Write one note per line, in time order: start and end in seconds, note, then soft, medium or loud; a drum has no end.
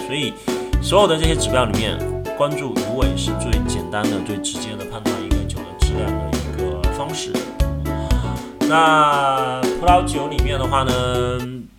0.00 0.29 A3 medium
0.00 0.29 C#4 medium
0.00 0.29 D4 medium
0.00 0.29 F#4 medium
0.22 0.39 A4 medium
0.22 closed hi-hat medium
0.48 0.80 A3 medium
0.48 0.80 C#4 medium
0.48 0.80 D4 medium
0.48 0.65 F#4 medium
0.48 0.80 F#4 medium
0.48 snare medium
0.48 closed hi-hat medium
0.73 0.97 B1 medium
0.73 1.08 D4 medium
0.73 kick medium
0.73 closed hi-hat medium
0.97 1.22 A3 medium
0.97 1.22 C#4 medium
0.97 1.22 D4 medium
0.97 1.23 F#4 medium
0.97 snare soft
0.97 closed hi-hat soft
1.24 2.22 F#1 medium
1.24 1.41 F#4 medium
1.24 kick loud
1.24 closed hi-hat medium
1.36 1.69 A3 medium
1.36 1.69 C#4 medium
1.36 1.69 E4 medium
1.36 1.69 G#4 medium
1.49 1.84 E4 medium
1.49 closed hi-hat soft
1.74 snare medium
1.74 closed hi-hat medium
1.88 2.12 A3 medium
1.88 2.12 C#4 medium
1.88 2.12 E4 medium
1.88 2.12 G#4 medium
2.00 2.18 F#4 medium
2.00 closed hi-hat medium
2.25 2.58 A3 medium
2.25 2.58 C#4 medium
2.25 2.58 E4 medium
2.25 2.58 G#4 medium
2.25 2.43 A4 medium
2.25 closed hi-hat medium
2.51 2.86 F#4 medium
2.51 closed hi-hat medium
2.76 3.09 A3 medium
2.76 3.09 C#4 medium
2.76 3.09 E4 medium
2.76 3.09 G#4 medium
2.76 snare loud
2.76 closed hi-hat medium
3.02 3.49 B1 medium
3.02 3.19 C#4 medium
3.02 kick medium
3.02 snare soft
3.02 closed hi-hat medium
3.26 3.51 A3 medium
3.26 3.51 C#4 medium
3.26 3.51 E4 medium
3.26 3.45 E4 medium
3.26 3.52 G#4 medium
3.26 closed hi-hat medium
3.53 3.76 E1 medium
3.53 3.88 B3 medium
3.53 kick loud
3.53 closed hi-hat medium
3.65 3.98 B3 medium
3.65 3.98 D4 medium
3.65 3.98 F#4 medium
3.65 3.98 G#4 medium
3.79 closed hi-hat soft
4.04 4.21 D4 medium
4.04 snare medium
4.04 closed hi-hat medium
4.16 4.40 B3 medium
4.16 4.41 D4 medium
4.16 4.41 F#4 medium
4.16 4.41 G#4 medium
4.29 4.64 D4 medium
4.29 closed hi-hat medium
4.54 4.87 B3 medium
4.54 4.87 D4 medium
4.54 4.87 F#4 medium
4.54 4.87 G#4 medium
4.54 snare soft
4.54 closed hi-hat medium
4.80 4.97 G#4 medium
4.80 closed hi-hat medium
5.05 5.37 B3 medium
5.05 5.37 D4 medium
5.05 5.23 E4 medium
5.05 5.38 F#4 medium
5.05 5.38 G#4 medium
5.05 snare loud
5.05 closed hi-hat medium
5.31 5.54 E1 medium
5.31 5.66 D4 medium
5.31 kick medium
5.31 snare soft
5.31 closed hi-hat medium
5.57 5.81 B3 medium
5.57 5.81 D4 medium
5.57 5.81 F#4 medium
5.57 5.81 G#4 medium
5.57 closed hi-hat medium
5.82 6.80 D2 medium
5.82 5.99 F#4 medium
5.82 kick loud
5.82 closed hi-hat medium
5.94 6.27 C#4 medium
5.94 6.27 E4 medium
5.94 6.27 F#4 medium
5.94 6.27 A4 loud
6.07 6.42 E4 medium
6.07 closed hi-hat soft
6.33 snare medium
6.33 closed hi-hat medium
6.45 6.70 C#4 medium
6.45 6.70 E4 medium
6.45 6.70 F#4 medium
6.45 6.70 A4 medium
6.58 6.76 F#4 medium
6.58 closed hi-hat medium
6.83 7.15 C#4 medium
6.83 7.16 E4 medium
6.83 7.16 F#4 medium
6.83 7.01 A4 medium
6.83 7.16 A4 medium
6.83 kick medium
6.83 closed hi-hat medium
7.09 7.44 F#4 medium
7.09 closed hi-hat medium
7.34 7.66 C#4 medium
7.34 7.67 E4 medium
7.34 7.67 F#4 medium
7.34 7.67 A4 medium
7.34 snare loud
7.34 closed hi-hat medium
7.60 8.07 D2 medium
7.60 7.77 C#4 medium
7.60 kick medium
7.60 closed hi-hat medium
7.85 8.10 C#4 medium
7.85 8.02 E4 medium
7.85 8.10 E4 medium
7.85 8.10 F#4 medium
7.85 8.10 A4 medium
7.85 closed hi-hat medium
8.10 8.34 B1 medium
8.10 8.45 B3 medium
8.10 kick medium
8.10 closed hi-hat medium
8.23 8.55 C#4 medium
8.23 8.55 D4 medium
8.23 8.56 F#4 medium
8.23 8.56 A4 medium
8.36 snare soft
8.36 closed hi-hat soft
8.61 8.79 D4 medium
8.61 snare loud
8.61 closed hi-hat medium
8.74 8.98 C#4 medium
8.74 8.98 D4 medium
8.74 8.98 F#4 medium
8.74 8.98 A4 medium
8.86 9.21 D4 medium
8.86 closed hi-hat medium
9.12 9.44 C#4 medium
9.12 9.44 D4 medium
9.12 9.44 F#4 medium
9.12 9.44 A4 medium
9.12 snare soft
9.12 closed hi-hat medium
9.37 9.55 A4 medium
9.37 closed hi-hat medium
9.63 9.95 C#4 medium
9.63 9.95 D4 medium
9.63 9.80 F#4 medium
9.63 9.95 F#4 medium
9.63 9.95 A4 medium
9.63 snare loud
9.63 closed hi-hat medium
9.88 10.11 G#1 medium
9.88 10.23 D4 medium
9.88 kick medium
9.88 closed hi-hat medium
10.13 10.38 C#4 medium
10.13 10.38 D4 medium
10.13 10.38 F#4 medium
10.13 10.38 A4 medium
10.13 closed hi-hat medium
10.38 11.36 F#1 medium
10.38 10.56 F#4 medium
10.38 kick loud
10.38 closed hi-hat medium
10.64 10.98 E4 medium
10.64 closed hi-hat medium
10.89 snare loud
10.89 closed hi-hat medium
11.14 11.32 F#4 medium
11.14 closed hi-hat medium
11.39 11.46 A4 medium
11.39 closed hi-hat medium